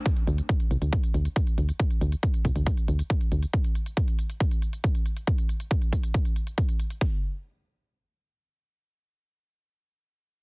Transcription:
<<
  \new Staff \with { instrumentName = "FM bass" } { \clef bass \time 4/4 \key d \dorian \tempo 4 = 138 r8 d,16 r8. c,16 d,16 r8 d,16 r8. d,16 r16 | r8 d,16 r8. c,16 d,16 r8 d,16 r8. d,16 r16 | r1 | r1 |
r1 | r1 | }
  \new DrumStaff \with { instrumentName = "Drums" } \drummode { \time 4/4 <hh bd>16 hh16 hh16 hh16 <hh bd>16 hh16 hh16 hh16 <hh bd>16 hh16 hh16 hh16 <hh bd>16 hh16 hh16 hh16 | <hh bd>16 hh16 hh16 hh16 <hh bd>16 hh16 <hh bd>16 hh16 <hh bd>16 hh16 hh16 hh16 <hh bd>16 hh16 hh16 hh16 | <hh bd>16 hh16 hh16 hh16 <hh bd>16 hh16 hh16 hh16 <hh bd>16 hh16 hh16 hh16 <hh bd>16 hh16 hh16 hh16 | <hh bd>16 hh16 hh16 hh16 <hh bd>16 hh16 <hh bd>16 hh16 <hh bd>16 hh16 hh16 hh16 <hh bd>16 hh16 hh16 hh16 |
<hho bd>4 r4 r4 r4 | r4 r4 r4 r4 | }
>>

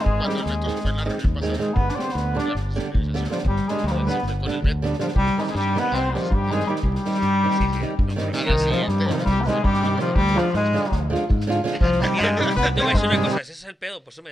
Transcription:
<<
  \new Staff \with { instrumentName = "Trumpet" } { \time 9/8 \key c \minor \tempo 4. = 107 aes'8 g'8 aes'2 r4 aes'8 | b'16. d''32 c''8 b'8 d''8 r2 f'8 | g'8 aes'8 g'32 f'32 g'16 b'8 r2 f'8 | g'8 aes'32 r32 aes'16 g'8 b'8 c''16. g'32 f'8 g'8 aes'8 g'8 |
g'2.~ g'8 r4 | ees'8 f'16. aes'32 g'8 f'32 ees'32 f'16 g'16. b'32 aes'8 g'4 f'8 | g'8 f'8 aes'4. r2 | f'8 g'8 aes'8 g'8 b'8 c''8 aes'4 g'8 | }
  \new Staff \with { instrumentName = "Nylon-string guitar" } { \clef bass \time 9/8 \key c \minor r8 <ees aes c' ees'>8 r8 <ees aes c' ees'>8 r8 <ees aes c' ees'>8 r8 <ees aes c' ees'>8 <ees aes c' ees'>8 | r8 <d g b d'>8 r8 <d g b d'>8 r8 <d g b d'>8 r8 <d g b d'>8 <d g b d'>8 | r8 <d g b d'>8 r8 <d g b d'>8 r8 <d g b d'>8 r8 <d g b d'>8 <d g b d'>8 | r8 <ees g c' ees'>8 r8 <ees g c' ees'>8 r8 <ees g c' ees'>8 r8 <ees g c' ees'>8 <ees g c' ees'>8 |
r8 <ees g c' ees'>8 r8 <ees g c' ees'>8 r8 <ees g c' ees'>8 r8 <ees g c' ees'>8 <ees g c' ees'>8 | r8 <c ees g c' ees'>8 r8 <c ees g c' ees'>8 r8 <c ees g c' ees'>8 r8 <c ees g c' ees'>8 <c ees g c' ees'>8 | r8 <d f aes d' f'>8 r8 <d f aes d' f'>8 r8 <d f aes d' f'>8 r8 <d f aes d' f'>8 <d f aes d' f'>8 | r8 <c ees g c' ees'>8 r8 <c ees g c' ees'>8 r8 <c ees g c' ees'>8 r8 <c ees g c' ees'>8 <c ees g c' ees'>8 | }
  \new Staff \with { instrumentName = "Bass clarinet" } { \clef bass \time 9/8 \key c \minor aes8 g8 aes2 r4 aes8 | b16. d'32 c'8 b8 d'8 r2 f8 | g8 aes8 g32 f32 g16 b8 r2 f8 | g8 aes32 g32 aes16 g8 b8 c'16. g32 f8 g8 aes8 g8 |
g2.~ g8 r4 | ees8 f16. aes32 g8 f32 ees32 f16 g16. b32 aes8 g4 f8 | g8 f8 aes4. r2 | f8 g8 aes8 g8 b8 c'8 aes4 g8 | }
  \new Staff \with { instrumentName = "Fingered electric bass" } { \clef bass \time 9/8 \key c \minor aes,,8 r8 ees,4 aes,,4 ees,4. | g,,8 r8 d,4 g,,4 d,4. | g,,8 r8 d,4 g,,4 d,4. | c,8 r8 g,4 c,4 g,4. |
c,8 r8 g,4 c,4 g,4. | c,4 g,4 c,4 g,4. | d,4 aes,4 d,4 aes,4. | c,4 g,4 c,4 g,4. | }
  \new DrumStaff \with { instrumentName = "Drums" } \drummode { \time 9/8 bd8 sn16 sn16 sn8 sn16 sn16 <bd sn>16 sn16 sn16 sn16 bd8 sn16 sn16 sn8 | bd16 sn16 sn16 sn16 sn8 sn8 sn8 sn8 bd8 sn16 sn16 sn16 sn16 | bd16 sn16 sn16 sn16 sn8 sn8 sn8 sn8 bd8 sn16 sn16 sn16 sn16 | bd16 sn16 sn16 sn16 sn8 sn8 sn8 sn8 bd8 sn16 sn8 sn16 |
bd16 sn16 sn16 sn16 sn8. sn16 <bd sn>16 sn16 sn8 bd16 sn16 sn8 sn16 sn16 | bd16 sn16 sn8 sn8 sn16 sn16 <bd sn>8 sn8 bd16 sn16 sn8 sn8 | bd16 sn16 sn8 sn8 sn16 sn16 <bd sn>8 sn8 bd16 sn16 sn8 sn8 | bd16 sn16 sn8 sn8 sn16 sn16 <bd sn>8 sn8 bd16 sn16 sn8 sn8 | }
>>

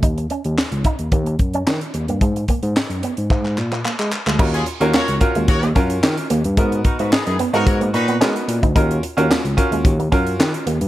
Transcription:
<<
  \new Staff \with { instrumentName = "Horn section" } { \time 4/4 \key ees \minor \tempo 4 = 110 r1 | r1 | r16 <des' f' aes'>16 r16 <bes ges' bes'>16 <ges' bes' des''>8 r8 <ges' bes' des''>8 r4. | r8 <ees' ges' bes'>16 <ees' ges' ces''>16 <ces' ees' aes'>16 <ces' ees' aes'>16 r16 <ees' ges' bes'>16 <ges' bes' des''>16 r16 <ees' ges' ces''>8 r4 |
r1 | }
  \new Staff \with { instrumentName = "Grand piano" } { \time 4/4 \key ees \minor r1 | r1 | <des' f' ges' bes'>8 r16 <des' f' ges' bes'>8 r16 <des' f' ges' bes'>8 r8 <des' f' ges' bes'>4 r8 | <ces' ees' ges' bes'>4 r8. <ces' ees' ges' bes'>8. r8 <ces' ees' ges' bes'>8 r8 |
<des' f' ges' bes'>8 r16 <des' f' ges' bes'>8 r16 <des' f' ges' bes'>8 r8 <des' f' ges' bes'>4 r8 | }
  \new Staff \with { instrumentName = "Clean electric guitar" } { \time 4/4 \key ees \minor ees'16 r16 des'16 r8. ees'16 r16 bes16 r8 des'16 des'16 r8 bes16 | aes16 r16 bes16 r8. ces'16 r16 aes16 r8 bes16 bes16 r8 aes16 | ees'16 r8 des'16 bes16 r8 aes16 r16 bes16 des'16 r8. bes16 r16 | aes16 r8 aes16 r8 ces'16 aes16 r16 bes16 r16 ces'16 des'16 r8 ees'16 |
ees'16 r8 des'16 bes16 r8 aes16 r16 bes16 des'16 r8. bes16 r16 | }
  \new Staff \with { instrumentName = "Tine electric piano" } { \clef bass \time 4/4 \key ees \minor ees,8 r16 ees,16 r16 des,16 r16 ees,16 ees,8 ges,8 ees16 r16 ees,16 g,16 | aes,8 r16 aes,16 r16 ges,16 r16 aes,16 aes,8 bes,8 r16 aes16 r16 d,16 | ees,8 r16 ees,16 r16 des,16 r16 ees,16 ees,8 ges,8 ees16 r16 ees,16 g,16 | aes,8 r16 aes,16 r16 ges,16 r16 aes,16 aes,8 bes,8 aes16 r16 bes,16 d,16 |
ees,8 r16 ees,16 r16 des,16 r16 ees,16 ees,8 ges,8 ees16 r16 ees,16 g,16 | }
  \new DrumStaff \with { instrumentName = "Drums" } \drummode { \time 4/4 <hh bd>16 hh16 hh16 hh16 <hc sn>16 hh16 <hh bd>16 hh16 <hh bd>16 hh16 <hh bd>16 hh16 <hc sn>16 hh16 hh16 hh16 | <hh bd>16 hh16 <hh bd>16 hh16 <hc sn>16 hh16 hh16 hh16 <hc bd>16 hc16 hc16 hc16 hc16 hc16 hc16 hc16 | <cymc bd>16 hh16 hh16 hh16 <hc sn>16 hh16 <hh bd>16 hh16 <hh bd>16 hh16 <hh bd>16 hh16 <hc sn>16 hh16 hh16 hh16 | <hh bd>16 hh16 <hh bd>16 hh16 <hc sn>16 hh16 hh16 hh16 <hh bd>16 hh16 hh16 hh16 <hc sn>16 hh16 hh16 <hh bd>16 |
<hh bd>16 hh16 hh16 hh16 <hc sn>16 hh16 <hh bd>16 hh16 <hh bd>16 hh16 <hh bd>16 hh16 <hc sn>16 hh16 hh16 hh16 | }
>>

